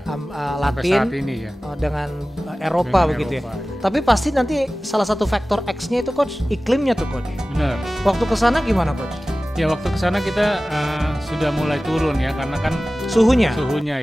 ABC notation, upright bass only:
X:1
M:4/4
L:1/16
Q:1/4=104
K:G
V:1 name="Upright bass" clef=bass
z16 | z16 | z16 | G,,,3 D,, D,,3 G,,, G,,,4 B,,,2 z2 |
C,,3 G,, G,,3 C,, D,,4 D,,2 z2 | G,,,3 D,, D,,3 G,, C,,4 C,2 z2 |]